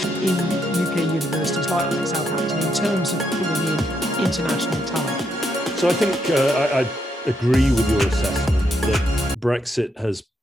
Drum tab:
CC |----------------|----------------|----------------|----------------|
HH |xxoxxxoxxxoxxxox|xxoxxxoxxxoxxxox|xxoxxxoxxxoxxxox|xxoxxxox--------|
SH |x-xxx-xxx-xxx-xx|x-xxx-xxx-xxx-xx|x-xxx-xxx-xxx-xx|x-xxx-xx--------|
CP |----------------|----------------|----------------|----------------|
SD |o--ro---o--ro---|o--ro---o--ro---|o-o-o-o-o-o-o-o-|oooooooo--------|
BD |----------------|----------------|o---o---o---o---|o---o-----------|

CC |x---------------|
HH |xxoxxxoxxxoxxxox|
SH |x-xxx-xxx-xxx-xx|
CP |----x-------x---|
SD |-----r-r---r----|
BD |o---o---o---o---|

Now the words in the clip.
in UK universities like Southampton in terms of pulling in international talent? So I think uh, I, I agree with your assessment that Brexit has